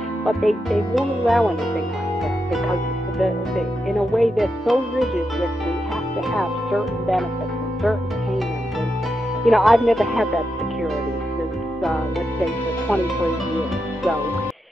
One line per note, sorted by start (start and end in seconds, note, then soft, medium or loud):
0.00 0.30 E2 loud
0.00 0.28 A3 medium
0.00 0.28 C4 medium
0.00 0.29 E4 medium
0.00 0.32 C5 medium
0.33 0.64 G2 medium
0.33 0.59 A3 medium
0.33 0.59 C4 medium
0.33 0.59 E4 medium
0.65 1.24 F#2 loud
0.65 0.91 A#3 loud
0.65 0.91 E4 medium
0.65 0.91 F#4 loud
0.95 1.21 A#3 medium
0.95 1.21 E4 medium
0.95 1.22 F#4 medium
0.95 1.29 C#5 loud
1.26 2.16 F#2 loud
1.26 1.52 A#3 medium
1.26 1.52 E4 medium
1.26 1.53 F#4 medium
1.26 1.60 B4 loud
1.58 1.84 A#3 loud
1.58 1.84 E4 medium
1.58 1.84 F#4 loud
1.58 1.92 A#4 medium
1.89 2.14 A#3 medium
1.89 2.15 E4 medium
1.89 2.15 F#4 medium
1.93 2.22 G#4 medium
2.20 2.50 F#1 loud
2.20 2.46 A#3 medium
2.20 2.46 E4 medium
2.20 2.46 F#4 medium
2.20 2.53 F#4 medium
2.52 3.10 B1 loud
2.52 2.77 B3 medium
2.52 2.77 E4 medium
2.52 2.77 G4 loud
2.52 3.74 B4 medium
2.83 3.08 B3 medium
2.83 3.08 E4 medium
2.83 3.09 G4 medium
3.13 3.43 B1 loud
3.13 3.39 B3 medium
3.13 3.39 E4 medium
3.13 3.39 G4 medium
3.45 4.03 B1 loud
3.45 3.71 B3 medium
3.45 3.71 D#4 medium
3.45 3.71 F#4 loud
3.76 4.02 B3 medium
3.76 4.02 D#4 medium
3.76 4.02 F#4 medium
4.08 4.37 A1 medium
4.08 4.33 B3 medium
4.08 4.34 D#4 medium
4.08 4.34 F#4 medium
4.38 4.97 D2 loud
4.38 4.64 D4 medium
4.38 4.64 E4 medium
4.38 4.65 A4 loud
4.70 4.96 D4 medium
4.70 4.96 E4 medium
4.70 4.96 A4 medium
4.70 5.01 C5 loud
5.01 5.90 D2 loud
5.01 5.27 D4 medium
5.01 5.27 E4 medium
5.01 5.27 A4 medium
5.01 5.30 B4 medium
5.30 5.58 D4 loud
5.30 5.58 E4 medium
5.30 5.63 A4 medium
5.30 5.58 A4 medium
5.60 5.88 D4 medium
5.60 5.89 E4 medium
5.60 5.94 G4 medium
5.60 5.89 A4 medium
5.92 6.23 E1 medium
5.92 6.20 D4 medium
5.92 6.20 E4 medium
5.92 6.23 A4 medium
5.92 6.20 A4 medium
6.23 6.83 A1 loud
6.23 6.51 B3 medium
6.23 6.51 C4 medium
6.23 6.51 A4 loud
6.23 7.43 C5 medium
6.57 6.82 B3 medium
6.57 6.82 C4 medium
6.57 6.82 A4 medium
6.87 7.76 A1 loud
6.87 7.12 B3 medium
6.87 7.13 C4 medium
6.87 7.13 A4 medium
7.18 7.43 B3 medium
7.18 7.43 C4 medium
7.18 7.44 A4 medium
7.48 7.74 B3 medium
7.48 7.74 C4 medium
7.48 7.74 A4 medium
7.79 8.08 F#1 loud
7.79 8.05 B3 medium
7.79 8.05 C4 medium
7.79 8.05 A4 medium
8.10 8.69 B1 loud
8.10 8.36 B3 medium
8.10 8.36 D#4 medium
8.10 8.36 A4 loud
8.41 8.67 B3 medium
8.41 8.67 D#4 medium
8.41 8.73 G4 medium
8.41 8.67 A4 medium
8.72 9.61 B1 loud
8.72 8.98 B3 medium
8.72 8.98 D#4 medium
8.72 8.98 A4 medium
8.72 9.05 A4 medium
9.02 9.29 B3 medium
9.02 9.29 D#4 medium
9.02 9.29 A4 loud
9.02 9.67 B4 loud
9.34 9.60 B3 medium
9.34 9.60 D#4 medium
9.34 9.60 A4 medium
9.65 9.95 G1 loud
9.65 9.91 B3 medium
9.65 9.91 D#4 medium
9.65 9.92 A4 medium
9.65 9.97 B4 loud
9.96 10.56 C2 loud
9.96 10.22 C4 loud
9.96 10.23 E4 medium
9.96 10.23 G4 loud
9.96 11.18 C5 loud
10.27 10.53 C4 medium
10.27 10.54 E4 medium
10.27 10.54 G4 medium
10.58 11.49 C2 loud
10.58 10.85 C4 medium
10.58 10.85 E4 medium
10.58 10.85 G4 medium
10.89 11.16 C4 medium
10.89 11.16 E4 medium
10.89 11.16 G4 loud
11.20 11.47 C4 medium
11.20 11.47 E4 medium
11.20 11.47 G4 medium
11.51 11.83 G1 medium
11.51 11.78 C4 medium
11.51 11.78 E4 medium
11.51 11.78 G4 medium
11.83 12.44 C2 loud
11.83 14.51 B2 medium
11.83 13.70 C3 medium
11.83 14.51 G3 medium
11.83 12.10 C4 medium
11.83 12.10 E4 medium
11.83 13.71 E4 medium
11.83 12.10 B4 medium
12.15 12.41 C4 medium
12.15 12.41 E4 medium
12.15 12.48 A4 medium
12.15 12.41 B4 medium
12.46 13.37 C2 loud
12.46 12.72 C4 medium
12.46 12.73 E4 medium
12.46 12.73 B4 medium
12.46 13.09 B4 loud
12.77 13.04 C4 loud
12.77 13.04 E4 medium
12.77 13.04 B4 loud
13.08 13.35 C4 medium
13.08 13.35 E4 medium
13.08 13.35 B4 medium
13.08 13.33 C5 loud
13.33 13.40 E5 medium
13.40 13.70 D2 medium
13.40 13.66 C4 medium
13.40 13.66 E4 medium
13.40 13.67 B4 medium
13.40 13.71 D5 loud
13.71 14.30 G1 loud
13.71 13.97 B3 medium
13.71 13.97 D4 medium
13.71 14.51 D4 medium
13.71 13.97 G4 loud
13.71 14.03 D5 loud
14.02 14.28 B3 medium
14.02 14.29 D4 medium
14.02 14.29 G4 medium
14.02 14.51 C5 loud
14.34 14.51 G1 loud
14.34 14.51 B3 medium
14.34 14.51 D4 medium
14.34 14.51 G4 medium